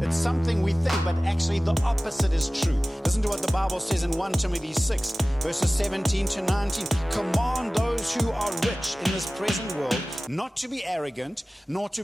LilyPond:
<<
  \new Staff \with { instrumentName = "Analog synth bass" } { \clef bass \time 4/4 \key cis \minor \tempo 4 = 140 e,1 | cis,1 | a,,1 | cis,1 |
e,1 | cis,1 | }
  \new DrumStaff \with { instrumentName = "Drums" } \drummode { \time 4/4 r4 r4 hc4 r4 | <hh bd>8 hh8 <hh bd>8 hh8 <hh bd>8 hh8 <hh bd>8 hh32 hh32 hh32 hh32 | <hh bd>8 hh8 <hh bd>8 hh8 <hh bd>8 hh8 <hh bd>8 hh32 hh32 hh32 hh32 | <hh bd>8 hh8 <hh bd>8 hh8 <hh bd>8 hh8 <hh bd>8 hh32 hh32 hh32 hh32 |
<hh bd>8 hh8 <hh bd>8 hh8 <hh bd>8 hh8 <hh bd>8 hh32 hh32 hh32 hh32 | <hh bd sn>8 hh8 <hh bd sn>8 hh8 <hh bd sn>8 hh8 <hh bd sn>8 hh32 hh32 hh16 | }
>>